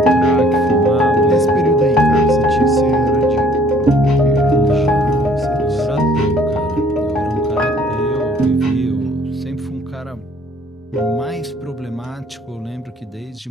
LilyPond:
<<
  \new Staff \with { instrumentName = "Felt piano" } { \time 6/8 \key f \minor \tempo 4. = 53 << { aes''8 r2 r8 | aes''8 r2 r8 | r4. aes''8 r4 | bes''8 r4. <ees''' aes''' ees''''>4 |
r2. | <aes' c'' f''>2. | } \\ { r16 aes'16 c''16 aes''16 aes'16 c''16 aes''16 aes'16 c''16 aes''16 aes'16 c''16 | r16 aes'16 c''16 aes''16 aes'16 c''16 aes''16 aes'16 c''16 aes''16 aes'16 c''16 | f''16 aes'16 ees''16 f''16 aes'16 ees''8 aes'16 ees''16 f''16 aes'16 ees''16 | r16 aes'16 ees''16 bes''16 aes'16 ees''16 aes''16 aes'16 ees''16 bes''16 aes'16 ees''16 |
r2. | r2. | } >> }
  \new Staff \with { instrumentName = "Felt piano" } { \clef bass \time 6/8 \key f \minor f,4 c'4 r4 | ees,4 c'4 r4 | des,4 ees'4 r4 | ees,4 ees'4 r4 |
<f, c>2.~ | <f, c>2. | }
>>